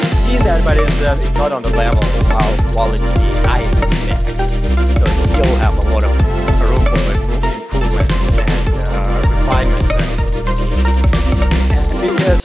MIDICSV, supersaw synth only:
0, 0, Header, 1, 2, 480
1, 0, Start_track
1, 0, Key_signature, -1, "major"
1, 0, Tempo, 379747
1, 152, Time_signature, 4, 2, 24, 8
1, 15672, End_track
2, 0, Start_track
2, 0, Title_t, "Supersaw synth"
2, 0, Program_c, 0, 81
2, 152, Note_on_c, 0, 55, 80
2, 153, Note_on_c, 0, 60, 74
2, 153, Note_on_c, 0, 65, 76
2, 153, Note_on_c, 0, 69, 76
2, 153, Note_on_c, 0, 76, 88
2, 843, Note_off_c, 0, 55, 0
2, 843, Note_off_c, 0, 60, 0
2, 843, Note_off_c, 0, 65, 0
2, 843, Note_off_c, 0, 76, 0
2, 844, Note_off_c, 0, 69, 0
2, 871, Note_on_c, 0, 55, 72
2, 871, Note_on_c, 0, 69, 67
2, 872, Note_on_c, 0, 60, 66
2, 872, Note_on_c, 0, 65, 65
2, 872, Note_on_c, 0, 76, 81
2, 1817, Note_off_c, 0, 55, 0
2, 1817, Note_off_c, 0, 60, 0
2, 1817, Note_off_c, 0, 65, 0
2, 1817, Note_off_c, 0, 69, 0
2, 1817, Note_off_c, 0, 76, 0
2, 2070, Note_on_c, 0, 65, 81
2, 2071, Note_on_c, 0, 55, 86
2, 2071, Note_on_c, 0, 60, 80
2, 2071, Note_on_c, 0, 70, 77
2, 2071, Note_on_c, 0, 74, 94
2, 2762, Note_off_c, 0, 55, 0
2, 2762, Note_off_c, 0, 60, 0
2, 2762, Note_off_c, 0, 65, 0
2, 2762, Note_off_c, 0, 70, 0
2, 2762, Note_off_c, 0, 74, 0
2, 2791, Note_on_c, 0, 55, 76
2, 2791, Note_on_c, 0, 60, 69
2, 2791, Note_on_c, 0, 65, 73
2, 2791, Note_on_c, 0, 70, 73
2, 2791, Note_on_c, 0, 74, 86
2, 3962, Note_off_c, 0, 65, 0
2, 3962, Note_off_c, 0, 74, 0
2, 3963, Note_off_c, 0, 55, 0
2, 3963, Note_off_c, 0, 60, 0
2, 3963, Note_off_c, 0, 70, 0
2, 3990, Note_on_c, 0, 55, 83
2, 3990, Note_on_c, 0, 65, 74
2, 3990, Note_on_c, 0, 70, 80
2, 3990, Note_on_c, 0, 74, 94
2, 3991, Note_on_c, 0, 63, 78
2, 4682, Note_off_c, 0, 55, 0
2, 4682, Note_off_c, 0, 63, 0
2, 4682, Note_off_c, 0, 65, 0
2, 4682, Note_off_c, 0, 70, 0
2, 4682, Note_off_c, 0, 74, 0
2, 4712, Note_on_c, 0, 55, 75
2, 4712, Note_on_c, 0, 63, 69
2, 4712, Note_on_c, 0, 65, 68
2, 4712, Note_on_c, 0, 70, 68
2, 4712, Note_on_c, 0, 74, 81
2, 5883, Note_off_c, 0, 55, 0
2, 5883, Note_off_c, 0, 63, 0
2, 5883, Note_off_c, 0, 65, 0
2, 5883, Note_off_c, 0, 70, 0
2, 5883, Note_off_c, 0, 74, 0
2, 5910, Note_on_c, 0, 70, 79
2, 5910, Note_on_c, 0, 74, 95
2, 5911, Note_on_c, 0, 55, 83
2, 5911, Note_on_c, 0, 60, 79
2, 5911, Note_on_c, 0, 65, 76
2, 6602, Note_off_c, 0, 55, 0
2, 6602, Note_off_c, 0, 60, 0
2, 6602, Note_off_c, 0, 70, 0
2, 6602, Note_off_c, 0, 74, 0
2, 6603, Note_off_c, 0, 65, 0
2, 6630, Note_on_c, 0, 55, 78
2, 6630, Note_on_c, 0, 65, 73
2, 6631, Note_on_c, 0, 60, 71
2, 6631, Note_on_c, 0, 70, 68
2, 6631, Note_on_c, 0, 74, 84
2, 7802, Note_off_c, 0, 55, 0
2, 7802, Note_off_c, 0, 60, 0
2, 7802, Note_off_c, 0, 65, 0
2, 7802, Note_off_c, 0, 70, 0
2, 7802, Note_off_c, 0, 74, 0
2, 7830, Note_on_c, 0, 55, 81
2, 7830, Note_on_c, 0, 60, 77
2, 7830, Note_on_c, 0, 65, 77
2, 7830, Note_on_c, 0, 69, 75
2, 7830, Note_on_c, 0, 76, 93
2, 8522, Note_off_c, 0, 55, 0
2, 8522, Note_off_c, 0, 60, 0
2, 8522, Note_off_c, 0, 65, 0
2, 8522, Note_off_c, 0, 69, 0
2, 8522, Note_off_c, 0, 76, 0
2, 8551, Note_on_c, 0, 60, 66
2, 8551, Note_on_c, 0, 65, 67
2, 8551, Note_on_c, 0, 69, 67
2, 8551, Note_on_c, 0, 76, 82
2, 8552, Note_on_c, 0, 55, 73
2, 9497, Note_off_c, 0, 55, 0
2, 9497, Note_off_c, 0, 60, 0
2, 9497, Note_off_c, 0, 65, 0
2, 9497, Note_off_c, 0, 69, 0
2, 9497, Note_off_c, 0, 76, 0
2, 9752, Note_on_c, 0, 55, 84
2, 9752, Note_on_c, 0, 60, 77
2, 9752, Note_on_c, 0, 65, 77
2, 9752, Note_on_c, 0, 70, 80
2, 9752, Note_on_c, 0, 74, 98
2, 10443, Note_off_c, 0, 55, 0
2, 10443, Note_off_c, 0, 60, 0
2, 10443, Note_off_c, 0, 65, 0
2, 10443, Note_off_c, 0, 70, 0
2, 10443, Note_off_c, 0, 74, 0
2, 10470, Note_on_c, 0, 65, 69
2, 10470, Note_on_c, 0, 70, 70
2, 10471, Note_on_c, 0, 55, 78
2, 10471, Note_on_c, 0, 60, 73
2, 10471, Note_on_c, 0, 74, 85
2, 11642, Note_off_c, 0, 55, 0
2, 11642, Note_off_c, 0, 65, 0
2, 11642, Note_off_c, 0, 70, 0
2, 11642, Note_off_c, 0, 74, 0
2, 11643, Note_off_c, 0, 60, 0
2, 11672, Note_on_c, 0, 55, 80
2, 11672, Note_on_c, 0, 65, 80
2, 11672, Note_on_c, 0, 70, 77
2, 11672, Note_on_c, 0, 74, 95
2, 11673, Note_on_c, 0, 63, 80
2, 12363, Note_off_c, 0, 55, 0
2, 12363, Note_off_c, 0, 63, 0
2, 12363, Note_off_c, 0, 65, 0
2, 12363, Note_off_c, 0, 70, 0
2, 12363, Note_off_c, 0, 74, 0
2, 12391, Note_on_c, 0, 63, 66
2, 12391, Note_on_c, 0, 65, 68
2, 12391, Note_on_c, 0, 74, 83
2, 12392, Note_on_c, 0, 55, 69
2, 12392, Note_on_c, 0, 70, 67
2, 13562, Note_off_c, 0, 74, 0
2, 13563, Note_off_c, 0, 55, 0
2, 13563, Note_off_c, 0, 63, 0
2, 13563, Note_off_c, 0, 65, 0
2, 13563, Note_off_c, 0, 70, 0
2, 13591, Note_on_c, 0, 55, 86
2, 13591, Note_on_c, 0, 60, 81
2, 13591, Note_on_c, 0, 65, 79
2, 13591, Note_on_c, 0, 70, 82
2, 13591, Note_on_c, 0, 74, 95
2, 14282, Note_off_c, 0, 55, 0
2, 14282, Note_off_c, 0, 74, 0
2, 14283, Note_off_c, 0, 60, 0
2, 14283, Note_off_c, 0, 65, 0
2, 14283, Note_off_c, 0, 70, 0
2, 14310, Note_on_c, 0, 55, 76
2, 14310, Note_on_c, 0, 60, 71
2, 14310, Note_on_c, 0, 65, 72
2, 14310, Note_on_c, 0, 70, 69
2, 14310, Note_on_c, 0, 74, 87
2, 15127, Note_off_c, 0, 60, 0
2, 15127, Note_off_c, 0, 65, 0
2, 15127, Note_off_c, 0, 70, 0
2, 15127, Note_off_c, 0, 74, 0
2, 15128, Note_off_c, 0, 55, 0
2, 15152, Note_on_c, 0, 55, 80
2, 15152, Note_on_c, 0, 60, 73
2, 15152, Note_on_c, 0, 65, 70
2, 15152, Note_on_c, 0, 70, 69
2, 15152, Note_on_c, 0, 74, 86
2, 15242, Note_off_c, 0, 55, 0
2, 15242, Note_off_c, 0, 60, 0
2, 15242, Note_off_c, 0, 65, 0
2, 15242, Note_off_c, 0, 70, 0
2, 15242, Note_off_c, 0, 74, 0
2, 15270, Note_on_c, 0, 60, 78
2, 15271, Note_on_c, 0, 55, 88
2, 15271, Note_on_c, 0, 65, 79
2, 15271, Note_on_c, 0, 70, 76
2, 15271, Note_on_c, 0, 77, 92
2, 15418, Note_off_c, 0, 60, 0
2, 15419, Note_off_c, 0, 55, 0
2, 15419, Note_off_c, 0, 65, 0
2, 15419, Note_off_c, 0, 70, 0
2, 15419, Note_off_c, 0, 77, 0
2, 15510, Note_on_c, 0, 65, 79
2, 15510, Note_on_c, 0, 69, 77
2, 15511, Note_on_c, 0, 55, 85
2, 15511, Note_on_c, 0, 60, 77
2, 15511, Note_on_c, 0, 76, 90
2, 15672, Note_off_c, 0, 55, 0
2, 15672, Note_off_c, 0, 60, 0
2, 15672, Note_off_c, 0, 65, 0
2, 15672, Note_off_c, 0, 69, 0
2, 15672, Note_off_c, 0, 76, 0
2, 15672, End_track
0, 0, End_of_file